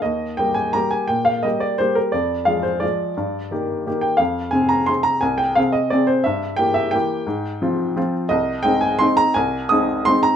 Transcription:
<<
  \new Staff \with { instrumentName = "Upright piano" } { \time 3/4 \key ees \major \tempo 4 = 172 ees''4 g''8 aes''8 bes''8 aes''8 | g''8 f''8 ees''8 d''8 c''8 bes'8 | d''4 f''8 c''8 d''4~ | d''2~ d''8 g''8 |
f''4 aes''8 bes''8 c'''8 bes''8 | aes''8 g''8 f''8 ees''8 d''8 c''8 | e''4 g''8 e''8 g''4~ | g''2~ g''8 r8 |
\key aes \major ees''4 g''8 aes''8 c'''8 bes''8 | aes''4 ees'''4 c'''8 bes''8 | }
  \new Staff \with { instrumentName = "Upright piano" } { \time 3/4 \key ees \major ees,4 <g bes g'>4 <g bes g'>4 | bes,4 <g bes g'>4 <g bes g'>4 | f,4 <f aes aes'>4 <f aes aes'>4 | g,4 <ees bes g'>4 <ees bes g'>4 |
f,4 <c c' aes'>4 <c c' aes'>4 | c,4 <c c' aes'>4 <c c' aes'>4 | g,4 <e bes g'>4 <e bes g'>4 | aes,4 <f c' f'>4 <f c' f'>4 |
\key aes \major c,4 <aes c' ees'>4 <aes c' ees'>4 | c,4 <aes c' ees'>4 <aes c' ees'>4 | }
>>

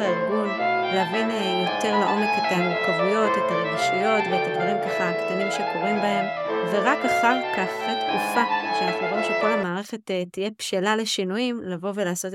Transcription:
<<
  \new Staff \with { instrumentName = "Flute" } { \time 3/4 \key a \minor \tempo 4 = 112 c''8 d''16 e''16 f''8 g''16 a''16 e''8 g''8 | gis''8 b''16 a''16 gis''8 e''16 f''16 e''8 d''8 | c''8 d''16 e''16 f''8 g''16 a''16 g''8 f''8 | e''4 f''16 gis''16 a''16 f''16 gis''16 f''16 e''16 d''16 |
c''8 d''16 e''16 f''8 g''16 a''16 e''8 g''8 | gis''8 b''16 a''16 gis''8 e''16 f''16 e''8 d''8 | }
  \new Staff \with { instrumentName = "Violin" } { \time 3/4 \key a \minor c''8 d''16 e''16 f''8 g''16 a''16 e''8 g''8 | gis''8 b''16 a''16 gis''8 e''16 f''16 e''8 d''8 | c''8 d''16 e''16 f''8 g''16 a''16 g''8 f''8 | e''4 f''16 gis''16 a''16 f''16 gis''16 f''16 e''16 d''16 |
c''8 d''16 e''16 f''8 g''16 a''16 e''8 g''8 | gis''8 b''16 a''16 gis''8 e''16 f''16 e''8 d''8 | }
  \new Staff \with { instrumentName = "Harpsichord" } { \time 3/4 \key a \minor <a e' c''>2. | <b e' d''>2. | <a e' c''>2 <a f' d''>4 | <a e' b'>2 <b e' b'>4 |
<c' e' a'>2. | <d' e' b'>2. | }
  \new Staff \with { instrumentName = "Harpsichord" } { \clef bass \time 3/4 \key a \minor a,4 b,4 a,4 | gis,4 a,4 f,4 | a,4 c,4 d,4 | e,2 e,8 r8 |
a,4 b,4 a,4 | gis,4 a,4 f,4 | }
  \new Staff \with { instrumentName = "Bassoon" } { \clef bass \time 3/4 \key a \minor a,4 b,4 a,4 | gis,4 a,4 f,4 | a,4 c,4 d,4 | e,2 e,8 r8 |
a,4 b,4 a,4 | gis,4 a,4 f,4 | }
>>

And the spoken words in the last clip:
הארגון, להבין אה, יותר לעומק את המורכבויות, את הרגישויות ואת הדברים ככה הקטנים שקורים בהם. ורק אחר כך, אחרי תקופה שאנחנו רואים שכל המערכת אה, תהיה בשלה לשינויים, לבוא ולעשות